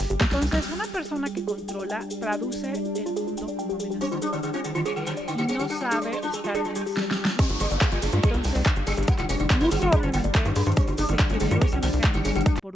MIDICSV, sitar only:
0, 0, Header, 1, 2, 480
1, 0, Start_track
1, 0, Tempo, 422535
1, 715, Time_signature, 4, 2, 24, 8
1, 14308, End_track
2, 0, Start_track
2, 0, Title_t, "Sitar"
2, 0, Program_c, 0, 104
2, 4555, Note_on_c, 0, 60, 98
2, 4624, Note_off_c, 0, 60, 0
2, 4675, Note_on_c, 0, 50, 61
2, 4743, Note_off_c, 0, 50, 0
2, 4794, Note_on_c, 0, 62, 92
2, 4863, Note_off_c, 0, 62, 0
2, 4915, Note_on_c, 0, 50, 64
2, 4983, Note_off_c, 0, 50, 0
2, 5035, Note_on_c, 0, 50, 62
2, 5103, Note_off_c, 0, 50, 0
2, 5155, Note_on_c, 0, 60, 93
2, 5223, Note_off_c, 0, 60, 0
2, 5275, Note_on_c, 0, 50, 61
2, 5344, Note_off_c, 0, 50, 0
2, 5395, Note_on_c, 0, 50, 62
2, 5463, Note_off_c, 0, 50, 0
2, 5515, Note_on_c, 0, 60, 90
2, 5583, Note_off_c, 0, 60, 0
2, 5635, Note_on_c, 0, 50, 65
2, 5704, Note_off_c, 0, 50, 0
2, 5755, Note_on_c, 0, 50, 65
2, 5824, Note_off_c, 0, 50, 0
2, 5995, Note_on_c, 0, 50, 64
2, 6064, Note_off_c, 0, 50, 0
2, 6115, Note_on_c, 0, 50, 64
2, 6183, Note_off_c, 0, 50, 0
2, 6235, Note_on_c, 0, 60, 87
2, 6304, Note_off_c, 0, 60, 0
2, 6354, Note_on_c, 0, 50, 62
2, 6423, Note_off_c, 0, 50, 0
2, 6475, Note_on_c, 0, 62, 103
2, 6543, Note_off_c, 0, 62, 0
2, 6595, Note_on_c, 0, 55, 64
2, 6664, Note_off_c, 0, 55, 0
2, 6715, Note_on_c, 0, 62, 92
2, 6784, Note_off_c, 0, 62, 0
2, 6835, Note_on_c, 0, 55, 64
2, 6904, Note_off_c, 0, 55, 0
2, 6955, Note_on_c, 0, 55, 64
2, 7024, Note_off_c, 0, 55, 0
2, 7075, Note_on_c, 0, 62, 89
2, 7144, Note_off_c, 0, 62, 0
2, 7195, Note_on_c, 0, 55, 64
2, 7264, Note_off_c, 0, 55, 0
2, 7315, Note_on_c, 0, 55, 63
2, 7383, Note_off_c, 0, 55, 0
2, 7436, Note_on_c, 0, 62, 91
2, 7504, Note_off_c, 0, 62, 0
2, 7555, Note_on_c, 0, 55, 62
2, 7624, Note_off_c, 0, 55, 0
2, 7676, Note_on_c, 0, 55, 65
2, 7744, Note_off_c, 0, 55, 0
2, 8395, Note_on_c, 0, 55, 101
2, 8464, Note_off_c, 0, 55, 0
2, 8515, Note_on_c, 0, 43, 66
2, 8584, Note_off_c, 0, 43, 0
2, 8635, Note_on_c, 0, 55, 93
2, 8703, Note_off_c, 0, 55, 0
2, 8755, Note_on_c, 0, 43, 65
2, 8824, Note_off_c, 0, 43, 0
2, 8876, Note_on_c, 0, 43, 65
2, 8944, Note_off_c, 0, 43, 0
2, 8995, Note_on_c, 0, 55, 96
2, 9064, Note_off_c, 0, 55, 0
2, 9115, Note_on_c, 0, 43, 63
2, 9184, Note_off_c, 0, 43, 0
2, 9235, Note_on_c, 0, 43, 64
2, 9304, Note_off_c, 0, 43, 0
2, 9355, Note_on_c, 0, 55, 94
2, 9424, Note_off_c, 0, 55, 0
2, 9475, Note_on_c, 0, 43, 65
2, 9544, Note_off_c, 0, 43, 0
2, 9595, Note_on_c, 0, 43, 64
2, 9664, Note_off_c, 0, 43, 0
2, 9835, Note_on_c, 0, 43, 64
2, 9904, Note_off_c, 0, 43, 0
2, 9955, Note_on_c, 0, 43, 64
2, 10024, Note_off_c, 0, 43, 0
2, 10075, Note_on_c, 0, 55, 89
2, 10144, Note_off_c, 0, 55, 0
2, 10195, Note_on_c, 0, 43, 65
2, 10264, Note_off_c, 0, 43, 0
2, 10315, Note_on_c, 0, 58, 105
2, 10383, Note_off_c, 0, 58, 0
2, 10434, Note_on_c, 0, 50, 66
2, 10503, Note_off_c, 0, 50, 0
2, 10555, Note_on_c, 0, 60, 96
2, 10624, Note_off_c, 0, 60, 0
2, 10675, Note_on_c, 0, 50, 66
2, 10743, Note_off_c, 0, 50, 0
2, 10794, Note_on_c, 0, 50, 64
2, 10863, Note_off_c, 0, 50, 0
2, 10914, Note_on_c, 0, 58, 97
2, 10983, Note_off_c, 0, 58, 0
2, 11035, Note_on_c, 0, 50, 64
2, 11103, Note_off_c, 0, 50, 0
2, 11154, Note_on_c, 0, 50, 65
2, 11223, Note_off_c, 0, 50, 0
2, 11274, Note_on_c, 0, 58, 98
2, 11343, Note_off_c, 0, 58, 0
2, 11394, Note_on_c, 0, 50, 67
2, 11463, Note_off_c, 0, 50, 0
2, 11514, Note_on_c, 0, 50, 64
2, 11583, Note_off_c, 0, 50, 0
2, 11755, Note_on_c, 0, 50, 65
2, 11823, Note_off_c, 0, 50, 0
2, 11875, Note_on_c, 0, 50, 65
2, 11944, Note_off_c, 0, 50, 0
2, 11995, Note_on_c, 0, 58, 90
2, 12064, Note_off_c, 0, 58, 0
2, 12115, Note_on_c, 0, 50, 65
2, 12183, Note_off_c, 0, 50, 0
2, 12235, Note_on_c, 0, 60, 104
2, 12304, Note_off_c, 0, 60, 0
2, 12355, Note_on_c, 0, 50, 65
2, 12424, Note_off_c, 0, 50, 0
2, 12475, Note_on_c, 0, 62, 98
2, 12544, Note_off_c, 0, 62, 0
2, 12595, Note_on_c, 0, 50, 66
2, 12664, Note_off_c, 0, 50, 0
2, 12835, Note_on_c, 0, 60, 95
2, 12904, Note_off_c, 0, 60, 0
2, 12955, Note_on_c, 0, 50, 65
2, 13024, Note_off_c, 0, 50, 0
2, 13075, Note_on_c, 0, 50, 63
2, 13144, Note_off_c, 0, 50, 0
2, 13195, Note_on_c, 0, 60, 94
2, 13264, Note_off_c, 0, 60, 0
2, 13315, Note_on_c, 0, 50, 67
2, 13384, Note_off_c, 0, 50, 0
2, 13435, Note_on_c, 0, 50, 64
2, 13504, Note_off_c, 0, 50, 0
2, 13675, Note_on_c, 0, 50, 64
2, 13744, Note_off_c, 0, 50, 0
2, 13796, Note_on_c, 0, 50, 65
2, 13864, Note_off_c, 0, 50, 0
2, 13915, Note_on_c, 0, 60, 89
2, 13984, Note_off_c, 0, 60, 0
2, 14035, Note_on_c, 0, 50, 66
2, 14104, Note_off_c, 0, 50, 0
2, 14155, Note_on_c, 0, 62, 104
2, 14224, Note_off_c, 0, 62, 0
2, 14308, End_track
0, 0, End_of_file